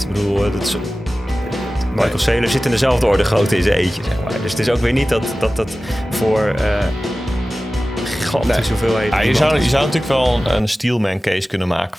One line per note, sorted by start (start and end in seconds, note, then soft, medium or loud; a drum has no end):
0.00 0.11 B1 medium
0.14 0.33 B1 medium
0.14 closed hi-hat medium
0.36 0.56 B1 medium
0.36 0.57 F#3 medium
0.36 0.58 B3 medium
0.36 0.58 D4 medium
0.36 0.58 F#4 medium
0.36 kick medium
0.36 closed hi-hat medium
0.58 0.79 B1 medium
0.58 0.89 F#3 medium
0.58 0.89 B3 medium
0.58 0.89 D4 medium
0.58 0.89 F#4 medium
0.58 snare loud
0.58 closed hi-hat medium
0.82 1.02 A1 medium
0.82 closed hi-hat medium
1.06 1.26 B1 medium
1.06 kick loud
1.06 closed hi-hat medium
1.27 1.48 B1 medium
1.27 1.49 B3 medium
1.27 1.50 D4 medium
1.27 1.50 G4 medium
1.27 1.50 B4 medium
1.27 kick medium
1.27 closed hi-hat medium
1.50 1.71 B1 medium
1.50 1.81 B3 medium
1.50 1.81 D4 medium
1.50 1.81 G4 medium
1.50 1.81 B4 medium
1.50 snare loud
1.50 closed hi-hat medium
1.75 1.94 B1 medium
1.75 kick medium
1.75 closed hi-hat medium
1.98 2.17 B1 medium
1.98 closed hi-hat medium
2.20 2.41 B1 medium
2.20 2.42 B3 medium
2.20 2.43 D4 medium
2.20 2.43 G4 medium
2.20 2.43 B4 medium
2.20 kick medium
2.20 closed hi-hat medium
2.43 2.63 B1 medium
2.43 2.73 B3 medium
2.43 2.74 D4 medium
2.43 2.74 G4 medium
2.43 2.74 B4 medium
2.43 snare loud
2.43 closed hi-hat medium
2.68 2.87 B1 medium
2.68 closed hi-hat medium
2.91 3.10 A1 medium
2.91 kick loud
2.91 closed hi-hat medium
3.12 3.33 A1 medium
3.12 3.34 A3 medium
3.12 3.34 E4 medium
3.12 3.34 A4 medium
3.12 3.34 C#5 medium
3.12 kick medium
3.12 closed hi-hat medium
3.35 3.56 A1 medium
3.35 3.65 A3 medium
3.35 3.66 E4 medium
3.35 3.66 A4 medium
3.35 3.66 C#5 medium
3.35 snare loud
3.35 closed hi-hat medium
3.60 3.79 A1 medium
3.60 kick medium
3.60 closed hi-hat medium
3.83 4.02 A1 medium
3.83 closed hi-hat medium
4.04 4.25 A1 medium
4.04 4.26 A3 medium
4.04 4.27 E4 medium
4.04 4.27 A4 medium
4.04 4.28 C#5 loud
4.04 kick medium
4.04 closed hi-hat medium
4.28 4.48 A1 medium
4.28 4.58 A3 medium
4.28 4.58 E4 medium
4.28 4.58 A4 medium
4.28 4.58 C#5 medium
4.28 snare loud
4.28 closed hi-hat medium
4.51 4.70 D#2 medium
4.51 closed hi-hat medium
4.75 4.94 E1 medium
4.75 kick loud
4.75 closed hi-hat medium
4.96 5.17 E1 medium
4.96 5.19 B3 medium
4.96 5.19 E4 medium
4.96 5.20 G4 medium
4.96 5.20 B4 medium
4.96 kick medium
4.96 closed hi-hat medium
5.20 5.39 E1 medium
5.20 5.50 B3 medium
5.20 5.50 E4 medium
5.20 5.50 G4 medium
5.20 5.51 B4 medium
5.20 snare loud
5.20 closed hi-hat medium
5.45 5.63 E1 medium
5.45 kick medium
5.45 closed hi-hat medium
5.65 5.85 E1 medium
5.65 closed hi-hat medium
5.88 6.09 E1 medium
5.88 6.10 B3 medium
5.88 6.11 E4 medium
5.88 6.11 G4 medium
5.88 6.11 B4 medium
5.88 kick medium
5.88 closed hi-hat medium
6.11 6.30 E1 medium
6.11 6.41 B3 medium
6.11 6.42 E4 medium
6.11 6.42 G4 medium
6.11 6.42 B4 medium
6.11 snare loud
6.11 closed hi-hat medium
6.34 6.54 C#2 medium
6.34 closed hi-hat medium
6.57 6.78 B1 medium
6.57 8.40 B2 medium
6.57 8.41 F#3 medium
6.57 8.42 B3 medium
6.57 kick loud
6.57 closed hi-hat medium
6.80 7.01 B1 medium
6.80 7.02 B3 medium
6.80 7.03 D4 medium
6.80 7.03 F#4 medium
6.80 7.03 B4 loud
6.80 kick medium
6.80 closed hi-hat medium
7.03 7.23 B1 medium
7.03 7.34 B3 medium
7.03 7.34 D4 medium
7.03 7.34 F#4 medium
7.03 7.34 B4 medium
7.03 snare loud
7.03 closed hi-hat medium
7.27 7.47 B1 medium
7.27 kick medium
7.27 closed hi-hat medium
7.50 7.69 B1 medium
7.50 closed hi-hat medium
7.73 7.93 B1 medium
7.73 7.95 B3 medium
7.73 7.96 D4 medium
7.73 7.96 F#4 medium
7.73 7.96 B4 loud
7.73 kick medium
7.73 closed hi-hat medium
7.96 8.16 B1 medium
7.96 8.26 B3 medium
7.96 8.26 D4 medium
7.96 8.27 F#4 medium
7.96 8.27 B4 medium
7.96 snare loud
7.96 closed hi-hat medium
8.20 8.39 A1 medium
8.20 closed hi-hat medium
8.41 8.62 B1 medium
8.41 10.24 G2 medium
8.41 10.23 D3 medium
8.41 kick loud
8.41 closed hi-hat medium
8.45 10.26 G3 medium
8.64 8.85 B1 medium
8.64 8.86 B3 medium
8.64 8.86 D4 medium
8.64 8.87 G4 medium
8.64 8.87 B4 loud
8.64 kick medium
8.64 closed hi-hat medium
8.88 9.07 B1 medium
8.88 9.18 B3 medium
8.88 9.18 D4 medium
8.88 9.18 G4 medium
8.88 9.18 B4 medium
8.88 snare loud
8.88 closed hi-hat medium
9.12 9.31 B1 medium
9.12 kick medium
9.12 closed hi-hat medium
9.34 9.53 B1 medium
9.34 closed hi-hat medium
9.56 9.77 B1 medium
9.56 9.77 B3 medium
9.56 9.78 D4 medium
9.56 9.78 G4 medium
9.56 9.78 B4 medium
9.56 kick medium
9.56 closed hi-hat medium
9.78 9.99 B1 medium
9.78 10.09 B3 medium
9.78 10.09 D4 medium
9.78 10.09 G4 medium
9.78 10.10 B4 medium
9.78 snare loud
9.78 closed hi-hat medium
10.02 10.22 B1 medium
10.02 closed hi-hat medium
10.24 10.45 A1 medium
10.24 10.60 A2 medium
10.24 10.60 E3 medium
10.24 10.60 A3 medium
10.24 kick loud
10.24 closed hi-hat medium
10.47 10.60 A1 medium
10.47 10.60 E3 medium
10.47 10.60 A3 medium
10.47 10.60 C#4 medium
10.47 10.60 E4 loud
10.47 kick medium
10.47 closed hi-hat medium